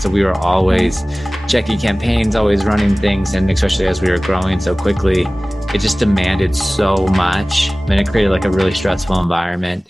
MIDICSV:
0, 0, Header, 1, 4, 480
1, 0, Start_track
1, 0, Tempo, 363636
1, 795, Time_signature, 4, 2, 24, 8
1, 12192, End_track
2, 0, Start_track
2, 0, Title_t, "Ambient pad"
2, 0, Program_c, 0, 92
2, 0, Note_on_c, 0, 57, 90
2, 0, Note_on_c, 0, 62, 88
2, 0, Note_on_c, 0, 74, 76
2, 0, Note_on_c, 0, 81, 82
2, 5500, Note_on_c, 0, 84, 83
2, 5520, Note_off_c, 0, 81, 0
2, 12192, Note_off_c, 0, 57, 0
2, 12192, Note_off_c, 0, 62, 0
2, 12192, Note_off_c, 0, 74, 0
2, 12192, Note_off_c, 0, 84, 0
2, 12192, End_track
3, 0, Start_track
3, 0, Title_t, "Detuned saw bass"
3, 0, Program_c, 1, 39
3, 75, Note_on_c, 1, 38, 96
3, 779, Note_off_c, 1, 38, 0
3, 796, Note_on_c, 1, 38, 106
3, 1260, Note_off_c, 1, 38, 0
3, 1274, Note_on_c, 1, 38, 102
3, 2699, Note_off_c, 1, 38, 0
3, 2716, Note_on_c, 1, 38, 102
3, 3180, Note_off_c, 1, 38, 0
3, 3195, Note_on_c, 1, 38, 100
3, 3659, Note_off_c, 1, 38, 0
3, 3675, Note_on_c, 1, 36, 94
3, 4619, Note_off_c, 1, 36, 0
3, 4635, Note_on_c, 1, 38, 101
3, 5099, Note_off_c, 1, 38, 0
3, 5112, Note_on_c, 1, 38, 97
3, 6538, Note_off_c, 1, 38, 0
3, 6554, Note_on_c, 1, 38, 102
3, 7019, Note_off_c, 1, 38, 0
3, 7034, Note_on_c, 1, 33, 100
3, 7739, Note_off_c, 1, 33, 0
3, 7754, Note_on_c, 1, 38, 96
3, 8459, Note_off_c, 1, 38, 0
3, 8476, Note_on_c, 1, 38, 102
3, 8940, Note_off_c, 1, 38, 0
3, 8954, Note_on_c, 1, 38, 102
3, 10379, Note_off_c, 1, 38, 0
3, 10395, Note_on_c, 1, 38, 101
3, 10859, Note_off_c, 1, 38, 0
3, 10875, Note_on_c, 1, 38, 98
3, 11819, Note_off_c, 1, 38, 0
3, 11836, Note_on_c, 1, 28, 101
3, 12192, Note_off_c, 1, 28, 0
3, 12192, End_track
4, 0, Start_track
4, 0, Title_t, "Drums"
4, 4, Note_on_c, 9, 82, 51
4, 29, Note_off_c, 9, 82, 0
4, 29, Note_on_c, 9, 82, 41
4, 53, Note_off_c, 9, 82, 0
4, 53, Note_on_c, 9, 82, 33
4, 77, Note_on_c, 9, 42, 88
4, 77, Note_on_c, 9, 77, 56
4, 185, Note_off_c, 9, 82, 0
4, 209, Note_off_c, 9, 42, 0
4, 209, Note_off_c, 9, 77, 0
4, 459, Note_on_c, 9, 77, 83
4, 459, Note_on_c, 9, 82, 64
4, 557, Note_on_c, 9, 42, 68
4, 591, Note_off_c, 9, 77, 0
4, 591, Note_off_c, 9, 82, 0
4, 689, Note_off_c, 9, 42, 0
4, 698, Note_on_c, 9, 77, 53
4, 796, Note_on_c, 9, 36, 119
4, 830, Note_off_c, 9, 77, 0
4, 928, Note_off_c, 9, 36, 0
4, 1036, Note_on_c, 9, 42, 84
4, 1036, Note_on_c, 9, 77, 80
4, 1168, Note_off_c, 9, 42, 0
4, 1168, Note_off_c, 9, 77, 0
4, 1275, Note_on_c, 9, 77, 52
4, 1407, Note_off_c, 9, 77, 0
4, 1517, Note_on_c, 9, 42, 70
4, 1649, Note_off_c, 9, 42, 0
4, 1657, Note_on_c, 9, 77, 80
4, 1657, Note_on_c, 9, 82, 65
4, 1756, Note_on_c, 9, 39, 124
4, 1789, Note_off_c, 9, 77, 0
4, 1789, Note_off_c, 9, 82, 0
4, 1888, Note_off_c, 9, 39, 0
4, 1897, Note_on_c, 9, 77, 55
4, 1996, Note_on_c, 9, 42, 85
4, 2029, Note_off_c, 9, 77, 0
4, 2128, Note_off_c, 9, 42, 0
4, 2237, Note_on_c, 9, 77, 79
4, 2237, Note_on_c, 9, 82, 64
4, 2369, Note_off_c, 9, 77, 0
4, 2369, Note_off_c, 9, 82, 0
4, 2475, Note_on_c, 9, 42, 68
4, 2475, Note_on_c, 9, 77, 50
4, 2475, Note_on_c, 9, 82, 61
4, 2607, Note_off_c, 9, 42, 0
4, 2607, Note_off_c, 9, 77, 0
4, 2607, Note_off_c, 9, 82, 0
4, 2716, Note_on_c, 9, 36, 122
4, 2848, Note_off_c, 9, 36, 0
4, 2856, Note_on_c, 9, 77, 76
4, 2955, Note_on_c, 9, 42, 77
4, 2955, Note_on_c, 9, 82, 35
4, 2988, Note_off_c, 9, 77, 0
4, 3087, Note_off_c, 9, 42, 0
4, 3087, Note_off_c, 9, 82, 0
4, 3097, Note_on_c, 9, 77, 48
4, 3229, Note_off_c, 9, 77, 0
4, 3437, Note_on_c, 9, 42, 67
4, 3437, Note_on_c, 9, 77, 72
4, 3517, Note_off_c, 9, 77, 0
4, 3517, Note_on_c, 9, 77, 59
4, 3569, Note_off_c, 9, 42, 0
4, 3578, Note_on_c, 9, 82, 67
4, 3596, Note_off_c, 9, 77, 0
4, 3596, Note_on_c, 9, 77, 48
4, 3676, Note_off_c, 9, 77, 0
4, 3676, Note_on_c, 9, 39, 126
4, 3676, Note_on_c, 9, 77, 51
4, 3710, Note_off_c, 9, 82, 0
4, 3808, Note_off_c, 9, 39, 0
4, 3808, Note_off_c, 9, 77, 0
4, 3818, Note_on_c, 9, 82, 66
4, 3915, Note_on_c, 9, 42, 78
4, 3950, Note_off_c, 9, 82, 0
4, 4047, Note_off_c, 9, 42, 0
4, 4058, Note_on_c, 9, 77, 80
4, 4190, Note_off_c, 9, 77, 0
4, 4297, Note_on_c, 9, 77, 51
4, 4297, Note_on_c, 9, 82, 64
4, 4323, Note_off_c, 9, 82, 0
4, 4323, Note_on_c, 9, 82, 53
4, 4347, Note_off_c, 9, 82, 0
4, 4347, Note_on_c, 9, 82, 42
4, 4396, Note_on_c, 9, 42, 62
4, 4429, Note_off_c, 9, 77, 0
4, 4479, Note_off_c, 9, 82, 0
4, 4528, Note_off_c, 9, 42, 0
4, 4635, Note_on_c, 9, 36, 117
4, 4767, Note_off_c, 9, 36, 0
4, 4777, Note_on_c, 9, 77, 50
4, 4875, Note_on_c, 9, 42, 78
4, 4909, Note_off_c, 9, 77, 0
4, 5007, Note_off_c, 9, 42, 0
4, 5114, Note_on_c, 9, 77, 78
4, 5246, Note_off_c, 9, 77, 0
4, 5355, Note_on_c, 9, 42, 61
4, 5355, Note_on_c, 9, 77, 51
4, 5487, Note_off_c, 9, 42, 0
4, 5487, Note_off_c, 9, 77, 0
4, 5496, Note_on_c, 9, 82, 68
4, 5594, Note_on_c, 9, 39, 125
4, 5628, Note_off_c, 9, 82, 0
4, 5726, Note_off_c, 9, 39, 0
4, 5737, Note_on_c, 9, 77, 77
4, 5835, Note_on_c, 9, 42, 78
4, 5869, Note_off_c, 9, 77, 0
4, 5967, Note_off_c, 9, 42, 0
4, 5977, Note_on_c, 9, 77, 52
4, 6077, Note_on_c, 9, 82, 67
4, 6109, Note_off_c, 9, 77, 0
4, 6209, Note_off_c, 9, 82, 0
4, 6317, Note_on_c, 9, 42, 61
4, 6317, Note_on_c, 9, 77, 71
4, 6317, Note_on_c, 9, 82, 61
4, 6387, Note_off_c, 9, 82, 0
4, 6387, Note_on_c, 9, 82, 51
4, 6449, Note_off_c, 9, 42, 0
4, 6449, Note_off_c, 9, 77, 0
4, 6457, Note_off_c, 9, 82, 0
4, 6457, Note_on_c, 9, 82, 43
4, 6505, Note_off_c, 9, 82, 0
4, 6505, Note_on_c, 9, 82, 33
4, 6555, Note_on_c, 9, 36, 112
4, 6555, Note_on_c, 9, 77, 54
4, 6637, Note_off_c, 9, 82, 0
4, 6687, Note_off_c, 9, 36, 0
4, 6687, Note_off_c, 9, 77, 0
4, 6795, Note_on_c, 9, 42, 74
4, 6795, Note_on_c, 9, 82, 39
4, 6927, Note_off_c, 9, 42, 0
4, 6927, Note_off_c, 9, 82, 0
4, 6936, Note_on_c, 9, 77, 76
4, 7068, Note_off_c, 9, 77, 0
4, 7176, Note_on_c, 9, 77, 52
4, 7275, Note_on_c, 9, 42, 61
4, 7308, Note_off_c, 9, 77, 0
4, 7407, Note_off_c, 9, 42, 0
4, 7416, Note_on_c, 9, 82, 68
4, 7516, Note_on_c, 9, 39, 113
4, 7516, Note_on_c, 9, 77, 80
4, 7548, Note_off_c, 9, 82, 0
4, 7648, Note_off_c, 9, 39, 0
4, 7648, Note_off_c, 9, 77, 0
4, 7657, Note_on_c, 9, 82, 71
4, 7756, Note_on_c, 9, 42, 82
4, 7756, Note_on_c, 9, 77, 54
4, 7789, Note_off_c, 9, 82, 0
4, 7888, Note_off_c, 9, 42, 0
4, 7888, Note_off_c, 9, 77, 0
4, 8137, Note_on_c, 9, 77, 79
4, 8137, Note_on_c, 9, 82, 70
4, 8237, Note_on_c, 9, 42, 61
4, 8269, Note_off_c, 9, 77, 0
4, 8269, Note_off_c, 9, 82, 0
4, 8369, Note_off_c, 9, 42, 0
4, 8378, Note_on_c, 9, 77, 52
4, 8476, Note_on_c, 9, 36, 114
4, 8510, Note_off_c, 9, 77, 0
4, 8608, Note_off_c, 9, 36, 0
4, 8717, Note_on_c, 9, 42, 81
4, 8717, Note_on_c, 9, 77, 84
4, 8849, Note_off_c, 9, 42, 0
4, 8849, Note_off_c, 9, 77, 0
4, 8956, Note_on_c, 9, 77, 54
4, 9088, Note_off_c, 9, 77, 0
4, 9196, Note_on_c, 9, 42, 61
4, 9328, Note_off_c, 9, 42, 0
4, 9336, Note_on_c, 9, 77, 86
4, 9336, Note_on_c, 9, 82, 71
4, 9436, Note_on_c, 9, 39, 121
4, 9468, Note_off_c, 9, 77, 0
4, 9468, Note_off_c, 9, 82, 0
4, 9568, Note_off_c, 9, 39, 0
4, 9577, Note_on_c, 9, 77, 55
4, 9675, Note_on_c, 9, 42, 83
4, 9709, Note_off_c, 9, 77, 0
4, 9807, Note_off_c, 9, 42, 0
4, 9916, Note_on_c, 9, 77, 83
4, 9916, Note_on_c, 9, 82, 68
4, 10048, Note_off_c, 9, 77, 0
4, 10048, Note_off_c, 9, 82, 0
4, 10154, Note_on_c, 9, 42, 64
4, 10154, Note_on_c, 9, 77, 52
4, 10154, Note_on_c, 9, 82, 70
4, 10286, Note_off_c, 9, 42, 0
4, 10286, Note_off_c, 9, 77, 0
4, 10286, Note_off_c, 9, 82, 0
4, 10396, Note_on_c, 9, 36, 115
4, 10528, Note_off_c, 9, 36, 0
4, 10537, Note_on_c, 9, 42, 37
4, 10537, Note_on_c, 9, 77, 82
4, 10635, Note_off_c, 9, 42, 0
4, 10635, Note_on_c, 9, 42, 82
4, 10635, Note_on_c, 9, 82, 37
4, 10669, Note_off_c, 9, 77, 0
4, 10682, Note_off_c, 9, 82, 0
4, 10682, Note_on_c, 9, 82, 30
4, 10715, Note_off_c, 9, 82, 0
4, 10715, Note_on_c, 9, 82, 25
4, 10767, Note_off_c, 9, 42, 0
4, 10776, Note_off_c, 9, 82, 0
4, 10776, Note_on_c, 9, 77, 51
4, 10776, Note_on_c, 9, 82, 19
4, 10796, Note_off_c, 9, 82, 0
4, 10796, Note_on_c, 9, 82, 15
4, 10908, Note_off_c, 9, 77, 0
4, 10928, Note_off_c, 9, 82, 0
4, 11116, Note_on_c, 9, 42, 67
4, 11116, Note_on_c, 9, 77, 82
4, 11248, Note_off_c, 9, 42, 0
4, 11248, Note_off_c, 9, 77, 0
4, 11256, Note_on_c, 9, 82, 68
4, 11356, Note_on_c, 9, 39, 114
4, 11356, Note_on_c, 9, 77, 56
4, 11388, Note_off_c, 9, 82, 0
4, 11488, Note_off_c, 9, 39, 0
4, 11488, Note_off_c, 9, 77, 0
4, 11498, Note_on_c, 9, 82, 71
4, 11597, Note_on_c, 9, 42, 81
4, 11630, Note_off_c, 9, 82, 0
4, 11729, Note_off_c, 9, 42, 0
4, 11738, Note_on_c, 9, 77, 87
4, 11870, Note_off_c, 9, 77, 0
4, 11977, Note_on_c, 9, 77, 58
4, 11977, Note_on_c, 9, 82, 73
4, 12077, Note_on_c, 9, 42, 66
4, 12109, Note_off_c, 9, 77, 0
4, 12109, Note_off_c, 9, 82, 0
4, 12192, Note_off_c, 9, 42, 0
4, 12192, End_track
0, 0, End_of_file